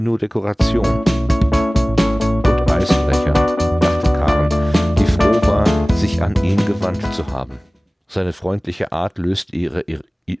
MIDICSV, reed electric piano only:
0, 0, Header, 1, 2, 480
1, 0, Start_track
1, 0, Key_signature, 3, "major"
1, 0, Tempo, 459770
1, 635, Time_signature, 4, 2, 24, 8
1, 10353, End_track
2, 0, Start_track
2, 0, Title_t, "Reed electric piano"
2, 0, Program_c, 0, 4
2, 621, Note_on_c, 0, 57, 83
2, 627, Note_on_c, 0, 61, 83
2, 633, Note_on_c, 0, 64, 76
2, 634, Note_on_c, 0, 73, 95
2, 814, Note_off_c, 0, 57, 0
2, 818, Note_off_c, 0, 61, 0
2, 820, Note_off_c, 0, 64, 0
2, 821, Note_off_c, 0, 73, 0
2, 863, Note_on_c, 0, 57, 69
2, 869, Note_on_c, 0, 61, 74
2, 875, Note_on_c, 0, 64, 68
2, 879, Note_on_c, 0, 73, 91
2, 1055, Note_off_c, 0, 57, 0
2, 1058, Note_off_c, 0, 61, 0
2, 1061, Note_off_c, 0, 64, 0
2, 1063, Note_off_c, 0, 73, 0
2, 1105, Note_on_c, 0, 57, 65
2, 1111, Note_on_c, 0, 61, 65
2, 1115, Note_on_c, 0, 64, 70
2, 1118, Note_on_c, 0, 73, 81
2, 1296, Note_off_c, 0, 57, 0
2, 1299, Note_off_c, 0, 61, 0
2, 1301, Note_off_c, 0, 64, 0
2, 1303, Note_off_c, 0, 73, 0
2, 1344, Note_on_c, 0, 57, 67
2, 1345, Note_on_c, 0, 61, 65
2, 1352, Note_on_c, 0, 64, 72
2, 1358, Note_on_c, 0, 73, 84
2, 1535, Note_off_c, 0, 57, 0
2, 1536, Note_off_c, 0, 61, 0
2, 1540, Note_off_c, 0, 64, 0
2, 1543, Note_off_c, 0, 73, 0
2, 1587, Note_on_c, 0, 57, 92
2, 1591, Note_on_c, 0, 61, 91
2, 1596, Note_on_c, 0, 64, 87
2, 1599, Note_on_c, 0, 73, 106
2, 1777, Note_off_c, 0, 57, 0
2, 1779, Note_off_c, 0, 61, 0
2, 1782, Note_off_c, 0, 64, 0
2, 1783, Note_off_c, 0, 73, 0
2, 1823, Note_on_c, 0, 57, 74
2, 1826, Note_on_c, 0, 61, 65
2, 1834, Note_on_c, 0, 64, 65
2, 1836, Note_on_c, 0, 73, 81
2, 2015, Note_off_c, 0, 57, 0
2, 2016, Note_off_c, 0, 61, 0
2, 2020, Note_off_c, 0, 64, 0
2, 2021, Note_off_c, 0, 73, 0
2, 2061, Note_on_c, 0, 57, 89
2, 2065, Note_on_c, 0, 61, 90
2, 2073, Note_on_c, 0, 64, 82
2, 2079, Note_on_c, 0, 73, 95
2, 2254, Note_off_c, 0, 57, 0
2, 2256, Note_off_c, 0, 61, 0
2, 2260, Note_off_c, 0, 64, 0
2, 2263, Note_off_c, 0, 73, 0
2, 2298, Note_on_c, 0, 57, 74
2, 2305, Note_on_c, 0, 61, 68
2, 2314, Note_on_c, 0, 64, 62
2, 2314, Note_on_c, 0, 73, 87
2, 2492, Note_off_c, 0, 57, 0
2, 2496, Note_off_c, 0, 61, 0
2, 2500, Note_off_c, 0, 64, 0
2, 2500, Note_off_c, 0, 73, 0
2, 2547, Note_on_c, 0, 59, 88
2, 2550, Note_on_c, 0, 62, 82
2, 2558, Note_on_c, 0, 66, 92
2, 2563, Note_on_c, 0, 74, 99
2, 2737, Note_off_c, 0, 59, 0
2, 2739, Note_off_c, 0, 62, 0
2, 2743, Note_off_c, 0, 66, 0
2, 2745, Note_off_c, 0, 74, 0
2, 2779, Note_on_c, 0, 59, 73
2, 2788, Note_on_c, 0, 62, 69
2, 2791, Note_on_c, 0, 66, 73
2, 2797, Note_on_c, 0, 74, 83
2, 2973, Note_off_c, 0, 59, 0
2, 2977, Note_off_c, 0, 62, 0
2, 2979, Note_off_c, 0, 66, 0
2, 2982, Note_off_c, 0, 74, 0
2, 3016, Note_on_c, 0, 59, 78
2, 3020, Note_on_c, 0, 62, 70
2, 3024, Note_on_c, 0, 66, 71
2, 3029, Note_on_c, 0, 74, 87
2, 3211, Note_off_c, 0, 59, 0
2, 3214, Note_off_c, 0, 62, 0
2, 3215, Note_off_c, 0, 66, 0
2, 3218, Note_off_c, 0, 74, 0
2, 3256, Note_on_c, 0, 59, 81
2, 3260, Note_on_c, 0, 62, 64
2, 3266, Note_on_c, 0, 66, 69
2, 3270, Note_on_c, 0, 74, 79
2, 3452, Note_off_c, 0, 59, 0
2, 3454, Note_off_c, 0, 62, 0
2, 3457, Note_off_c, 0, 66, 0
2, 3459, Note_off_c, 0, 74, 0
2, 3493, Note_on_c, 0, 59, 99
2, 3501, Note_on_c, 0, 62, 93
2, 3504, Note_on_c, 0, 66, 100
2, 3508, Note_on_c, 0, 74, 105
2, 3690, Note_off_c, 0, 59, 0
2, 3694, Note_off_c, 0, 62, 0
2, 3696, Note_off_c, 0, 66, 0
2, 3698, Note_off_c, 0, 74, 0
2, 3729, Note_on_c, 0, 59, 69
2, 3734, Note_on_c, 0, 62, 67
2, 3740, Note_on_c, 0, 66, 65
2, 3745, Note_on_c, 0, 74, 83
2, 3929, Note_off_c, 0, 59, 0
2, 3931, Note_off_c, 0, 62, 0
2, 3934, Note_off_c, 0, 66, 0
2, 3936, Note_off_c, 0, 74, 0
2, 3977, Note_on_c, 0, 59, 89
2, 3980, Note_on_c, 0, 62, 83
2, 3983, Note_on_c, 0, 66, 83
2, 3994, Note_on_c, 0, 74, 103
2, 4173, Note_off_c, 0, 59, 0
2, 4174, Note_off_c, 0, 62, 0
2, 4176, Note_off_c, 0, 66, 0
2, 4181, Note_off_c, 0, 74, 0
2, 4211, Note_on_c, 0, 59, 72
2, 4215, Note_on_c, 0, 62, 76
2, 4221, Note_on_c, 0, 66, 68
2, 4229, Note_on_c, 0, 74, 77
2, 4410, Note_off_c, 0, 59, 0
2, 4412, Note_off_c, 0, 62, 0
2, 4415, Note_off_c, 0, 66, 0
2, 4419, Note_off_c, 0, 74, 0
2, 4455, Note_on_c, 0, 57, 84
2, 4456, Note_on_c, 0, 62, 87
2, 4469, Note_on_c, 0, 65, 93
2, 4473, Note_on_c, 0, 74, 113
2, 4652, Note_off_c, 0, 57, 0
2, 4652, Note_off_c, 0, 62, 0
2, 4659, Note_off_c, 0, 65, 0
2, 4661, Note_off_c, 0, 74, 0
2, 4707, Note_on_c, 0, 57, 84
2, 4712, Note_on_c, 0, 62, 72
2, 4716, Note_on_c, 0, 65, 68
2, 4720, Note_on_c, 0, 74, 84
2, 4898, Note_off_c, 0, 57, 0
2, 4901, Note_off_c, 0, 62, 0
2, 4903, Note_off_c, 0, 65, 0
2, 4905, Note_off_c, 0, 74, 0
2, 4948, Note_on_c, 0, 57, 76
2, 4953, Note_on_c, 0, 62, 72
2, 4954, Note_on_c, 0, 65, 76
2, 4963, Note_on_c, 0, 74, 84
2, 5139, Note_off_c, 0, 57, 0
2, 5141, Note_off_c, 0, 62, 0
2, 5142, Note_off_c, 0, 65, 0
2, 5146, Note_off_c, 0, 74, 0
2, 5183, Note_on_c, 0, 57, 77
2, 5188, Note_on_c, 0, 62, 68
2, 5190, Note_on_c, 0, 65, 67
2, 5197, Note_on_c, 0, 68, 77
2, 5376, Note_off_c, 0, 57, 0
2, 5379, Note_off_c, 0, 62, 0
2, 5380, Note_off_c, 0, 65, 0
2, 5383, Note_off_c, 0, 68, 0
2, 5420, Note_on_c, 0, 57, 100
2, 5428, Note_on_c, 0, 62, 87
2, 5430, Note_on_c, 0, 65, 89
2, 5432, Note_on_c, 0, 74, 116
2, 5615, Note_off_c, 0, 57, 0
2, 5619, Note_off_c, 0, 62, 0
2, 5620, Note_off_c, 0, 65, 0
2, 5621, Note_off_c, 0, 74, 0
2, 5660, Note_on_c, 0, 57, 77
2, 5663, Note_on_c, 0, 62, 70
2, 5667, Note_on_c, 0, 65, 64
2, 5671, Note_on_c, 0, 74, 87
2, 5855, Note_off_c, 0, 57, 0
2, 5856, Note_off_c, 0, 62, 0
2, 5859, Note_off_c, 0, 65, 0
2, 5860, Note_off_c, 0, 74, 0
2, 5907, Note_on_c, 0, 57, 110
2, 5909, Note_on_c, 0, 62, 86
2, 5916, Note_on_c, 0, 65, 92
2, 5917, Note_on_c, 0, 68, 106
2, 6099, Note_off_c, 0, 57, 0
2, 6099, Note_off_c, 0, 62, 0
2, 6103, Note_off_c, 0, 65, 0
2, 6104, Note_off_c, 0, 68, 0
2, 6148, Note_on_c, 0, 56, 86
2, 6151, Note_on_c, 0, 59, 73
2, 6152, Note_on_c, 0, 64, 73
2, 6157, Note_on_c, 0, 71, 76
2, 6537, Note_off_c, 0, 56, 0
2, 6538, Note_off_c, 0, 59, 0
2, 6539, Note_off_c, 0, 64, 0
2, 6541, Note_off_c, 0, 71, 0
2, 6629, Note_on_c, 0, 56, 72
2, 6638, Note_on_c, 0, 59, 67
2, 6638, Note_on_c, 0, 64, 70
2, 6644, Note_on_c, 0, 71, 76
2, 6820, Note_off_c, 0, 56, 0
2, 6824, Note_off_c, 0, 59, 0
2, 6825, Note_off_c, 0, 64, 0
2, 6827, Note_off_c, 0, 71, 0
2, 6862, Note_on_c, 0, 56, 73
2, 6866, Note_on_c, 0, 59, 74
2, 6872, Note_on_c, 0, 64, 63
2, 6874, Note_on_c, 0, 71, 86
2, 7056, Note_off_c, 0, 56, 0
2, 7059, Note_off_c, 0, 59, 0
2, 7062, Note_off_c, 0, 64, 0
2, 7062, Note_off_c, 0, 71, 0
2, 7103, Note_on_c, 0, 56, 75
2, 7108, Note_on_c, 0, 59, 62
2, 7113, Note_on_c, 0, 64, 68
2, 7120, Note_on_c, 0, 71, 82
2, 7297, Note_off_c, 0, 56, 0
2, 7300, Note_off_c, 0, 59, 0
2, 7302, Note_off_c, 0, 64, 0
2, 7305, Note_off_c, 0, 71, 0
2, 7340, Note_on_c, 0, 56, 93
2, 7344, Note_on_c, 0, 59, 92
2, 7350, Note_on_c, 0, 64, 94
2, 7351, Note_on_c, 0, 71, 104
2, 7535, Note_off_c, 0, 56, 0
2, 7538, Note_off_c, 0, 59, 0
2, 7540, Note_off_c, 0, 64, 0
2, 7541, Note_off_c, 0, 71, 0
2, 7587, Note_on_c, 0, 56, 73
2, 7591, Note_on_c, 0, 59, 62
2, 7597, Note_on_c, 0, 64, 72
2, 7599, Note_on_c, 0, 71, 83
2, 7779, Note_off_c, 0, 56, 0
2, 7781, Note_off_c, 0, 59, 0
2, 7784, Note_off_c, 0, 64, 0
2, 7785, Note_off_c, 0, 71, 0
2, 7826, Note_on_c, 0, 56, 98
2, 7832, Note_on_c, 0, 59, 97
2, 7837, Note_on_c, 0, 64, 89
2, 7842, Note_on_c, 0, 71, 109
2, 8019, Note_off_c, 0, 56, 0
2, 8021, Note_off_c, 0, 59, 0
2, 8024, Note_off_c, 0, 64, 0
2, 8027, Note_off_c, 0, 71, 0
2, 8074, Note_on_c, 0, 56, 71
2, 8078, Note_on_c, 0, 59, 66
2, 8084, Note_on_c, 0, 64, 64
2, 8090, Note_on_c, 0, 71, 78
2, 8263, Note_off_c, 0, 56, 0
2, 8264, Note_off_c, 0, 59, 0
2, 8268, Note_off_c, 0, 64, 0
2, 8270, Note_off_c, 0, 71, 0
2, 10353, End_track
0, 0, End_of_file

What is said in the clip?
nur Dekoration. Und Eisbrecher, dachte Karen, die froh war, sich an ihn gewandt zu haben. Seine freundliche Art löste ihre, ihre,